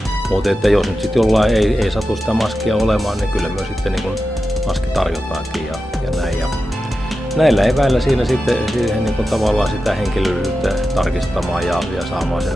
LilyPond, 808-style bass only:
\new Staff \with { instrumentName = "808-style bass" } { \clef bass \time 4/4 \key a \minor \tempo 4 = 153 a,,8 a,,8 a,8 a,,4. a,,8 a,,8 | d,8 d,2~ d,8 d,4 | f,,8 f,,8. a,,16 f,,4 c,8 f,,8 f,,8 | c,8 c,2~ c,8 c8 c,8 |
a,,8 a,,8 a,8 a,,4. a,,8 a,,8 | d,8 d,2~ d,8 d,4 | f,,8 f,,8. a,,16 f,,4 c,8 f,,8 f,,8 | c,8 c,2~ c,8 c8 c,8 | }